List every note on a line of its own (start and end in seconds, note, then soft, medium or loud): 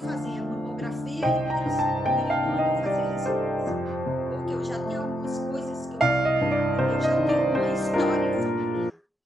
0.00 1.19 F2 medium
0.00 0.81 D3 soft
0.00 0.38 A3 soft
0.00 0.35 A4 soft
0.00 0.35 D5 medium
0.00 0.36 F5 medium
0.39 1.21 A3 soft
0.81 1.22 D3 soft
1.22 3.63 C2 soft
1.22 2.41 C5 medium
1.22 2.41 D#5 medium
1.22 1.51 G5 medium
1.50 1.76 A#5 medium
1.65 3.22 G2 soft
1.79 2.06 A5 medium
2.06 3.63 C3 soft
2.06 2.33 G5 medium
2.30 2.59 F5 medium
2.45 3.62 D#3 soft
2.58 2.86 D#5 medium
2.85 3.63 G3 soft
2.85 3.27 D5 medium
3.26 4.80 G4 soft
3.26 4.80 A4 soft
3.26 4.79 C5 medium
3.67 5.96 F2 medium
4.06 5.58 C3 soft
4.45 5.96 F3 soft
4.85 5.97 A3 soft
5.24 5.99 C4 soft
6.01 8.31 C2 medium
6.01 6.50 D5 medium
6.01 6.27 F5 loud
6.25 6.49 D#5 medium
6.41 7.92 G2 soft
6.51 6.78 D5 medium
6.79 8.31 C3 medium
6.79 7.02 C5 medium
7.04 7.30 D#5 medium
7.18 8.31 D#3 medium
7.29 7.56 D5 medium
7.55 8.33 G3 soft
7.55 7.95 C5 medium
7.94 8.90 D4 medium
7.94 8.90 F4 medium
7.94 8.90 A#4 medium
8.36 8.90 A#2 medium
8.75 8.90 F3 soft